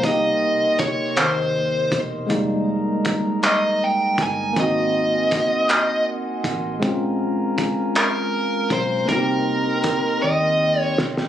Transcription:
Already playing: glass harmonica A#4
0.00 tine electric piano C3 A#3, glass harmonica D#5, kick, closed hi-hat
0.05 fingered electric bass C2, tine electric piano D#4 G4, lead electric guitar D#5, glass harmonica C6
0.79 lead electric guitar C#5, kick, closed hi-hat
1.17 fingered electric bass D#2, lead electric guitar C5, clap, closed hi-hat
1.92 fingered electric bass E1, kick, closed hi-hat
2.27 tine electric piano G#3 A#3, glass harmonica D#5, kick, closed hi-hat
2.31 fingered electric bass F1, tine electric piano G3 D#4, glass harmonica A#4 A#5
3.05 kick, closed hi-hat
3.43 lead electric guitar D#5, clap, closed hi-hat
3.84 lead electric guitar G5
4.18 fingered electric bass G1, kick, closed hi-hat
4.23 lead electric guitar G#5
4.53 tine electric piano A#3 C4, glass harmonica A#4 C6, kick, closed hi-hat
4.57 fingered electric bass G#1, tine electric piano D#4 F#4, lead electric guitar D#5, glass harmonica F#5 G#5
5.31 kick, closed hi-hat
5.69 fingered electric bass C2, clap, closed hi-hat
6.44 fingered electric bass A1, kick, closed hi-hat
6.79 tine electric piano G#3 C4, glass harmonica F5 A#5, kick, closed hi-hat
6.84 fingered electric bass A#1, tine electric piano C#4 F4
7.58 kick, closed hi-hat
7.95 lead electric guitar A#4, clap, closed hi-hat
8.70 fingered electric bass B1, lead electric guitar C5, kick, closed hi-hat
9.05 tine electric piano A#3 C4, lead electric guitar A#4, glass harmonica D#5, kick, closed hi-hat
9.09 fingered electric bass C2, tine electric piano D#4 F#4, glass harmonica G5 C6
9.20 tine electric piano G4
9.84 kick, closed hi-hat
10.22 fingered electric bass D#2, lead electric guitar D#5
10.80 lead electric guitar C#5
10.98 fingered electric bass E1, snare
11.17 snare

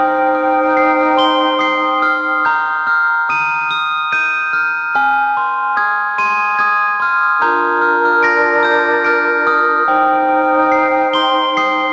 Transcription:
Already playing: flute section D#4 C5 G5, glockenspiel G5 D#6
0.35 glockenspiel D#6
0.77 glockenspiel C7
1.18 glockenspiel C6 G7
1.59 glockenspiel D#6 C7
2.02 glockenspiel D#6 F6
2.45 glockenspiel A#5 G6
2.87 glockenspiel F6
3.29 glockenspiel D#6 D#7
3.71 glockenspiel A#7
4.12 glockenspiel G6 D#7
4.53 glockenspiel F6
4.95 glockenspiel G#5 F6
5.37 glockenspiel C6
5.77 glockenspiel D#6 G#6
6.18 glockenspiel C6 D#7
6.59 glockenspiel D#6 G#6
7.00 glockenspiel C6 F6
7.41 flute section D4 F4 A#4, glockenspiel A#5 G6
7.81 glockenspiel F6
8.05 glockenspiel F6
8.23 glockenspiel A#6 D7
8.63 glockenspiel G6 A#7
9.05 glockenspiel F6 D7
9.47 glockenspiel D#6 F6
9.86 flute section D#4 C5 G5, glockenspiel G5
10.29 glockenspiel D#6
10.72 glockenspiel C7
11.13 glockenspiel C6 G7
11.57 glockenspiel D#6 C7

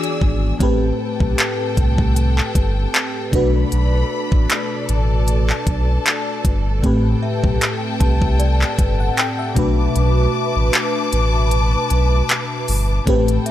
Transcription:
Already playing: fm electric piano E3 B3 D4 F#4 G#4, string section D5 G#5 E6
0.03 closed hi-hat
0.21 sub bass G#1, kick
0.59 sub bass A1, fm electric piano A2 A3 C4 G4 B4, string section A4 G5 A5, kick, closed hi-hat
1.20 sub bass B1, kick
1.38 clap, closed hi-hat
1.77 sub bass C2, kick, closed hi-hat
1.98 kick
2.16 closed hi-hat
2.38 clap
2.55 sub bass G1, kick, closed hi-hat
2.94 clap, closed hi-hat
3.31 sub bass B1, fm electric piano B2 A3 D4 F#4 B4, string section A4 D5 B5, kick, closed hi-hat
3.72 sub bass B1, closed hi-hat
4.32 sub bass A1, kick
4.50 clap, closed hi-hat
4.89 sub bass A1, string section A5, closed hi-hat
5.28 closed hi-hat
5.50 clap
5.67 sub bass B1, kick, closed hi-hat
6.06 clap, closed hi-hat
6.45 sub bass G1, kick, closed hi-hat
6.82 sub bass A1, fm electric piano A2 A3 C4 G4 B4, string section G5 A5, kick, closed hi-hat
7.22 synth bell E5
7.44 sub bass B1, kick
7.61 clap, closed hi-hat
8.00 sub bass C2, synth bell A5, kick, closed hi-hat
8.22 kick
8.39 synth bell D5, closed hi-hat
8.61 clap
8.79 sub bass G1, kick, closed hi-hat
9.00 fm electric piano F#5
9.18 fm electric piano G5, clap, closed hi-hat
9.39 fm electric piano E5
9.55 sub bass B1, fm electric piano B2 A3 D4 F#4 B4, string section B4 A5 D6, kick, closed hi-hat
9.96 sub bass B1, closed hi-hat
10.56 sub bass A1
10.73 clap, closed hi-hat
11.13 sub bass A1, closed hi-hat
11.51 closed hi-hat
11.90 sub bass B1, closed hi-hat
12.29 clap, closed hi-hat
12.68 sub bass G1, open hi-hat
13.06 sub bass A1, fm electric piano A2 A3 C4 G4 B4, string section A4 G5 A5, kick, closed hi-hat
13.28 closed hi-hat
13.46 synth bell E5, closed hi-hat

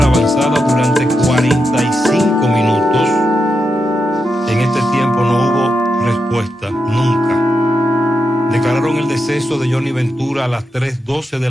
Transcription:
Already playing: fingered electric bass B1, woodwind section A3 B3 D4, fm electric piano D4 E4 A4 C#5
0.01 low bongo, shaker
0.13 fm electric piano B3 D4 E4 A4 D5, low conga, shaker
0.23 fm electric piano E5
0.29 shaker
0.41 low bongo, shaker
0.56 cross-stick, low bongo, shaker
0.69 high bongo, shaker
0.83 shaker
0.96 cross-stick, shaker
1.10 high bongo, shaker
1.23 low conga, shaker
1.37 cross-stick, shaker
1.51 fm electric piano F#5, cross-stick, low bongo, low conga, shaker
1.65 shaker
1.78 fm electric piano A5, high bongo, shaker
1.92 shaker
2.04 woodwind section E3 G3 A4 F#5, fm electric piano A3 E4 F#4 G4 D5 A5, cross-stick, shaker
2.19 low bongo, shaker
4.23 woodwind section G3 A#3 F4
6.69 woodwind section B2 A3 C#4 D4 E4

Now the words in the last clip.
avanzada durante 45 minutos. En este tiempo no hubo respuesta, nunca. Declararon el deceso de Johnny Ventura a las 3.12 de